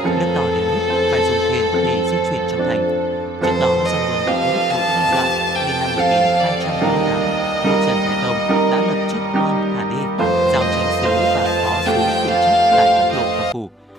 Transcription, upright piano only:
X:1
M:4/4
L:1/8
Q:1/4=71
K:Fmix
V:1 name="Upright piano"
[F,CA]2 [F,Cc]2 [F,CA]2 [F,CD]2 | [F,CA]2 [F,CG]2 [F,CG]2 [F,CA]2 | [G,EB]2 [G,EB]2 [G,EB]2 [G,EG]2 | [A,Fc]2 [A,Fc]2 [A,FG]2 [A,Fc]2 |]
V:2 name="Upright piano" clef=bass
[F,,,F,,]8 | [F,,,F,,]8 | [E,,E,]8 | [F,,,F,,]8 |]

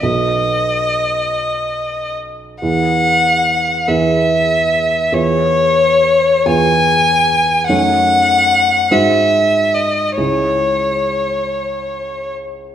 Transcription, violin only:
X:1
M:6/8
L:1/8
Q:3/8=47
K:C#m
V:1 name="Violin"
d4- d z | f3 e3 | c3 g3 | f3 e2 d |
c4- c z |]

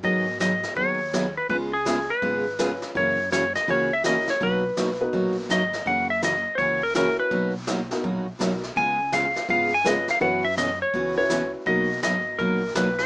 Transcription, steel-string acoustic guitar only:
X:1
M:4/4
L:1/16
Q:"Swing" 1/4=165
K:B
V:1 name="Steel-string acoustic guitar"
[D,F,B,DG]2 z2 [D,F,B,DG] z3 [D,F,B,DG]2 z2 [D,F,B,DG] z3 | [C,G,B,^EG]2 z2 [C,G,B,EG] z3 [C,G,B,EG]2 z2 [C,G,B,EG] z3 | [C,E,A,CF]2 z2 [C,E,A,CF] z3 [C,E,A,CF]2 z2 [C,E,A,CF] z3 | [B,,F,A,DF]2 z2 [B,,F,A,DF] z3 [B,,F,A,DF]2 z2 [B,,F,A,DF] z3 |
[C,E,A,CF]2 z2 [C,E,A,CF] z3 [C,E,A,CF]2 z2 [C,E,A,CF] z3 | [B,,F,A,DF]2 z2 [B,,F,A,DF] z3 [B,,F,A,DF]2 z2 [B,,F,A,DF] z3 | [C,G,B,^EG]2 z2 [C,G,B,EG] z3 [C,G,B,EG]2 z2 [C,G,B,EG] z3 | [B,,E,B,CF]2 z2 [B,,E,B,CF] z3 [B,,E,B,CF]2 z2 [B,,E,B,CF] z3 |
[B,,F,A,DF]2 z2 [B,,F,A,DF] z3 [B,,F,A,DF]2 z2 [B,,F,A,DF] z3 |]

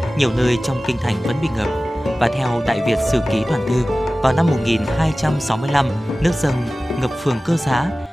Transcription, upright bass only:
X:1
M:4/4
L:1/16
Q:1/4=148
K:D
V:1 name="Upright bass" clef=bass
A,,,2 z A,,,2 A,,,4- A,,, A,,2 B,,,2 C,,2 | D,,2 z D,,2 D,,4- D,, D,3 D,, A,,,2 | G,,,2 z G,,,2 G,,,4- G,,, G,,3 G,,, E,,2 | A,,,2 z A,,,2 A,,,4- A,,, A,,3 A,,, A,,,2 |
D,,2 z D,,2 D,,4- D,, D,2 D,,2 E,,2 |]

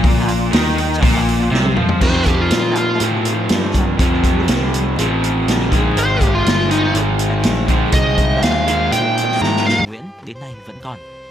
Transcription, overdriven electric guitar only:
X:1
M:4/4
L:1/8
Q:1/4=122
K:F
V:1 name="Overdriven electric guitar" clef=bass
B,,2 _E,2 B,,2 C, F, | [F,,C,F,]4 [F,,C,F,]4 | [F,,C,F,]4 [F,,C,F,]3 [_A,,_E,_A,]- | [_A,,_E,_A,]3 [A,,E,A,]4 [A,,E,A,]- |
[_A,,_E,_A,]3 [A,,E,A,]4 z |]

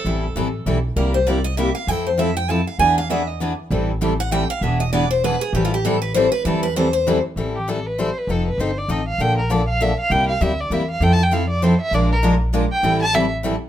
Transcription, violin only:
X:1
M:3/4
L:1/8
Q:"Swing" 1/4=197
K:Am
V:1 name="Violin"
z6 | z6 | z6 | z6 |
z6 | z6 | z6 | z6 |
z G A B c B | A B c d _e f | g _B d f e f | g f e d e f |
(3g a g f d c e | d _B z3 g- | g a e z3 |]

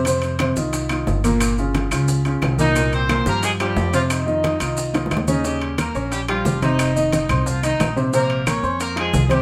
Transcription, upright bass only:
X:1
M:4/4
L:1/8
Q:1/4=178
K:Ebmix
V:1 name="Upright bass" clef=bass
F,,3 C,,3 G,,,2- | G,,,3 D,,3 C,,2- | C,,3 G,,3 F,,2- | F,,3 C,,3 E,,2- |
E,,3 B,,,3 F,,,2- | F,,,3 C,,3 B,,,2- | B,,,3 F,,3 C,,2 |]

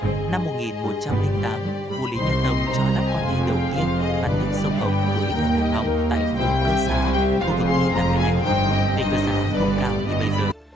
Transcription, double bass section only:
X:1
M:4/4
L:1/8
Q:1/4=114
K:Cm
V:1 name="Double bass section" clef=bass
G,,, z3 G,,, z3 | C,,2 C,,2 F,,,2 F,,,2 | G,,,2 G,,,2 E,,2 E,,2 | C,,2 C,,2 F,,,2 F,,,2 |
G,,,2 G,,,2 G,,,2 G,,,2 |]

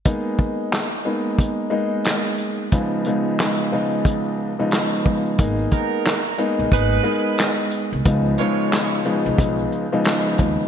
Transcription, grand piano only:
X:1
M:4/4
L:1/16
Q:"Swing 16ths" 1/4=90
K:G#dor
V:1 name="Grand piano"
[G,A,B,D]4- [G,A,B,D] z [G,A,B,D]4 [G,A,B,D]6 | [C,,E,G,B,D]2 [C,,E,G,B,D]4 [C,,E,G,B,D]4- [C,,E,G,B,D] [C,,E,G,B,D]3 [C,,E,G,B,D]2 | [G,A,B,D]4- [G,A,B,D] z [G,A,B,D]4 [G,B,DA]6 | [C,,E,G,B,D]2 [C,,E,G,B,D]4 [C,,E,G,B,D]4- [C,,E,G,B,D] [C,,E,G,B,D]3 [C,,E,G,B,D]2 |]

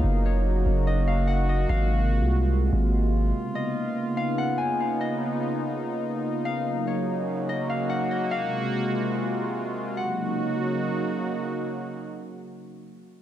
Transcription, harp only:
X:1
M:4/4
L:1/8
Q:1/4=145
K:F#
V:1 name="Harp"
z c z2 d e f d | e8 | z d z2 e f g e | d6- d e |
z c z2 d e f d | e8 | f6 z2 | z8 |]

